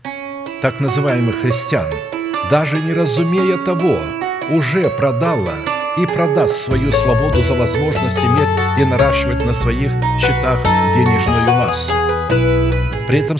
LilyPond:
<<
  \new Staff \with { instrumentName = "Cuban tres" } { \time 4/4 \key a \major \tempo 4 = 144 r1 | r1 | r1 | r1 |
r8 cis''4 b'4. a'8 gis'8 | a'8 a'4 cis''4. r4 | r8 b'4 a'4. gis'8 fis'8 | gis'8 gis'4 b'4. r4 | }
  \new Staff \with { instrumentName = "Cuban tres" } { \time 4/4 \key a \major cis'4 e'4 fis'8 e'4 cis''8~ | cis''8 a'8 e'8 d'4 gis'4 cis''8 | cis'4 e'4 fis'8 e'4 cis''8~ | cis''8 a'8 e'8 d'4 gis'4 e''8 |
e'8 a'4 e'4 a'8 e''8 a'8~ | a'8 fis'8 a'8 cis'4 a'8 fis'4 | dis'8 fis'4 dis'4 fis'8 dis''8 b'8~ | b'8 gis'8 b'8 e'4 b'8 gis'4 | }
  \new Staff \with { instrumentName = "Upright bass" } { \clef bass \time 4/4 \key a \major r1 | r1 | r1 | r1 |
a,,4. e,4. fis,4~ | fis,4. cis,4. b,,4~ | b,,4. fis,4. e,4~ | e,4. b,,4. a,,4 | }
>>